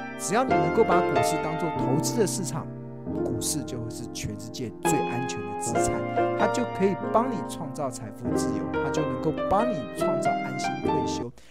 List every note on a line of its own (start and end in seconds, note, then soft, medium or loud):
0.00 0.48 C3 medium
0.00 0.48 A#3 soft
0.00 0.49 C4 soft
0.00 0.50 D4 soft
0.00 0.51 E4 medium
0.00 0.45 G4 medium
0.00 0.45 D5 medium
0.00 0.45 E5 medium
0.00 0.45 G5 loud
0.48 1.79 F2 medium
0.48 1.79 D#3 medium
0.48 1.79 A3 soft
0.48 0.90 F4 medium
0.48 1.80 G4 medium
0.48 0.90 A4 medium
0.48 0.90 C5 medium
0.48 0.90 F5 loud
0.91 1.13 F4 medium
0.91 1.13 A4 medium
0.91 1.13 C5 medium
0.91 1.13 F5 loud
1.16 2.21 A4 medium
1.16 1.76 D#5 medium
1.16 1.76 F5 medium
1.16 2.21 A5 loud
1.76 3.11 C3 medium
1.76 3.12 A#3 medium
1.76 3.13 D4 medium
1.81 3.13 E4 medium
3.06 5.69 F2 soft
3.06 5.71 D#3 soft
3.14 5.73 A3 soft
3.14 5.74 F4 medium
4.84 5.71 F3 soft
4.84 5.72 C4 soft
4.84 5.69 G#4 medium
4.84 5.73 C5 soft
4.84 5.68 G#5 medium
5.66 8.26 A#2 soft
5.66 6.99 G#3 soft
5.73 7.02 C4 soft
5.73 8.31 D4 medium
5.73 6.16 F4 medium
5.73 6.16 C5 medium
5.73 6.16 D5 medium
5.73 6.15 F5 medium
6.16 6.37 F4 medium
6.16 6.37 C5 medium
6.16 6.37 D5 medium
6.16 6.37 F5 medium
6.40 7.41 A#4 medium
6.40 7.41 D5 medium
6.40 7.41 F5 medium
6.40 7.41 A#5 medium
7.00 8.29 G#3 soft
7.00 8.30 A#3 soft
7.00 8.30 C4 medium
8.25 10.82 F2 medium
8.25 9.96 D#3 medium
8.31 10.86 C4 medium
8.31 10.84 G4 medium
8.74 8.93 A#4 medium
8.97 9.36 C5 medium
9.38 9.57 D5 medium
9.60 9.99 D#5 medium
9.97 10.82 D#3 soft
9.97 10.85 G3 soft
9.97 10.85 F4 soft
9.97 10.21 E5 medium
10.25 10.65 F5 medium
10.64 10.85 G5 medium
10.83 11.23 F2 medium
10.83 11.23 D#3 soft
10.83 11.23 A3 soft
10.83 11.23 G4 medium
10.88 11.23 A5 medium